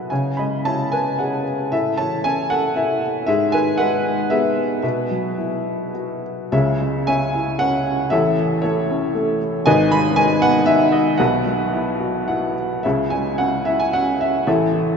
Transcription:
Already playing: B2 F#3 E4 F#4 B4 E5 F#5
0.10 C#3 C#5 G#5
0.37 G#3 D#5 B5
0.65 E4 C#5 A5
0.92 B4 G#5
1.19 G#4 C#5 F#5
1.72 A2 A4 E5
1.98 E3 C#5 A5
2.24 C#4 C#5 G#5
2.50 A4 F#5
2.76 E4 A4 E5
3.26 G#2 G#4 E5
3.52 D#3 B4 G#5
3.78 G#3 B4 F#5
4.30 B3 G#4 E5
4.82 B2 B4 E5
5.11 F#3
5.38 E4
5.94 F#4
6.52 C#2 C#3 G#4 C#5 E5
6.80 G#3
7.07 C#4 C#5 E5 G#5
7.34 E4
7.59 C#4 C#5 F#5
8.10 A1 A2 A4 C#5 E5
8.39 E3
8.62 A3 E4 A4 C#5
8.90 C#4
9.15 A3
9.66 G#1 G#2 B4 D#5 G#5
9.92 D#3 B5
10.16 G#3 G#5
10.42 B3 F#5
10.66 D#4 E5
10.92 D#5
11.18 B1 B2 B4 F#5
11.46 F#3
11.73 E4
12.00 F#4
12.28 E4 F#5
12.83 C#2 C#3 G#4 C#5 E5
13.10 G#3 G#5
13.38 C#4 F#5
13.65 E4 E5
13.80 G#5
13.93 C#4 F#5
14.21 E5
14.47 A1 A2 A4 C#5 E5
14.74 E3

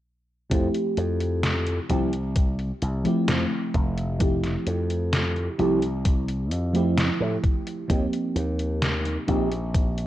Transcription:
0.50 F2 F3 A3 C4 E4 G4, kick, closed hi-hat
0.75 closed hi-hat
0.97 F2, closed hi-hat
1.21 closed hi-hat
1.43 snare, closed hi-hat
1.67 closed hi-hat
1.89 C2 F3 A3 C4 E4 G4, kick, closed hi-hat
2.13 closed hi-hat
2.36 kick, closed hi-hat
2.59 closed hi-hat
2.82 C2, closed hi-hat
3.04 F3 A3 C4 E4 G4, muted slap bass stroke, closed hi-hat
3.28 F2, snare, closed hi-hat
3.74 F1, kick, closed hi-hat
3.98 closed hi-hat
4.19 F3 A3 C4 E4 G4, kick, closed hi-hat
4.44 snare, closed hi-hat
4.66 F2, closed hi-hat
4.90 closed hi-hat
5.13 snare, closed hi-hat
5.36 closed hi-hat
5.58 C2 F3 A3 C4 E4 G4, closed hi-hat
5.82 closed hi-hat
6.05 kick, closed hi-hat
6.28 closed hi-hat
6.51 F2, closed hi-hat
6.73 F3 A3 C4 E4 G4, closed hi-hat
6.98 snare, closed hi-hat
7.21 A2
7.44 kick, closed hi-hat
7.67 closed hi-hat
7.88 D#2 F3 A#3 C4 D#4 G4, kick, closed hi-hat
8.13 closed hi-hat
8.36 D#2, closed hi-hat
8.59 closed hi-hat
8.82 snare, closed hi-hat
9.06 closed hi-hat
9.27 A#1 F3 A#3 C4 D#4 G4, kick, closed hi-hat
9.52 closed hi-hat
9.75 kick, closed hi-hat
9.98 closed hi-hat

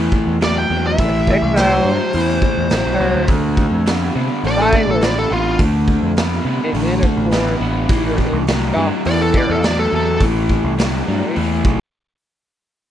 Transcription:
Already playing: A2 E3
0.12 kick
0.27 E2
0.41 A2 F#3 D5, snare, open hi-hat
0.58 G5
0.70 E2 A2 F#3
0.87 E5
0.98 A1 A2 E3, kick, open hi-hat
1.27 kick
1.42 C2
1.56 A2 F#3 C5, snare, open hi-hat
1.85 G2 A2 F#3
2.13 E2 A2 E3, open hi-hat
2.42 kick
2.57 E2
2.70 A1 A2 F#3, snare, open hi-hat
2.86 B1
3.00 C2 A2 F#3
3.14 D2
3.27 D2 D3 A3, kick, open hi-hat
3.57 kick
3.72 F2
3.86 D3 B3, snare, open hi-hat
4.15 C3 D3 B3
4.44 A1 D3 A3 D5, open hi-hat
4.61 A4
4.73 D5, kick
4.87 A1 A4
5.01 D3 B3 D5, snare, open hi-hat
5.19 A4
5.30 A1 D3 B3 F4
5.59 D2 D3 A3, kick, open hi-hat
5.88 kick
6.02 F2
6.17 D3 B3, snare, open hi-hat
6.45 C3 D3 B3
6.73 A1 D3 A3, open hi-hat
7.03 kick
7.17 A1
7.31 D3 B3, snare, open hi-hat
7.60 A1 D3 B3
7.89 A1 A2 E3, kick, open hi-hat
8.18 kick
8.33 C2
8.47 A2 F#3, snare, open hi-hat
8.76 G2 A2 F#3
9.05 E2 A2 E3 D5, open hi-hat
9.22 A4
9.34 D5, kick
9.49 E2 A4
9.63 A2 F#3 D5, snare, open hi-hat
9.79 A4
9.93 E2 A2 F#3 A4
10.21 A1 A2 E3, kick, open hi-hat
10.49 kick
10.64 C2
10.78 A2 F#3, snare, open hi-hat
11.07 G2 A2 F#3
11.36 E2 A2 E3, open hi-hat
11.65 B1, kick

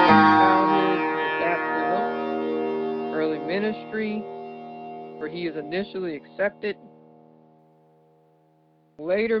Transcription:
Already playing: D#2 A#2 D#3 D#4
0.08 A#2 D#3, tabla na, tabla ge
0.59 D#3
1.10 D#3
1.59 D#2

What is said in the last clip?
his childhood to baptism, early ministry, where he is initially accepted. Later